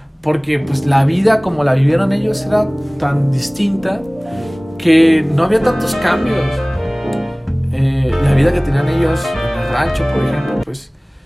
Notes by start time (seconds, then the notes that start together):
0.59 F2 C3 D#3 G3
0.65 A4
1.23 D3 A3 F4 A4
1.86 C2 C3 D#3 D4 A#4
2.19 C5
2.26 D5
2.34 D#5
2.42 G5
2.46 F2 C3 D#3 D4 G4
2.52 A4
3.11 A#2 F3 C4 D4 A4
3.73 F3 A#3 C4 F4
3.96 A#4
4.05 C5
4.16 D5
4.26 F5
4.31 G2 G3
4.37 A#3 F4
4.42 A4
4.96 F#2 F#3 A#3 E4
5.00 G#4
5.30 E5
5.37 C#5
5.46 C5
5.53 A#4
5.60 F1 D#3 G3 A3 C4 D#4 F4 C5
5.92 D#2 C4 F4 A4 D#5
6.11 D#3 G3 A3 C4 F4
6.23 C2 C4 F4 A4 D5
6.56 A3 D#4 F4 C5
6.73 F2 G#3 D4 F4 A#4
6.85 A#1
7.04 D3 G#3 A#3 C4 F4
7.47 F1
7.79 C2
8.09 F1 F3 C4 D#4 A4
8.29 D#3 G3 A3 C4 F4
8.42 F3 C4 D#4 G4
8.72 C2 F3 C4 D#4 A4
9.04 A3 D#4 F4 C5
9.22 C4 F4 A4 D#5, muted upright bass stroke
9.33 A1 A#3 D#4 G4 D5
9.54 A3 D#4 F4 C5
9.83 E1 C4 F4 A4 D#5
9.95 C2 C4 F4 A4 D5
10.14 D#3 G3 A3 C4 F4
10.30 A3 D#4 F4 C5
10.45 D3 G#3 A#3 C4 F4, muted upright bass stroke
10.56 A#1 G#3 D4 F4 A#4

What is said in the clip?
porque pues la vida como la vivieron ellos era tan distinta que no había tantos cambios. Eh, la vida que tenían ellos en el rancho, por ejemplo, pues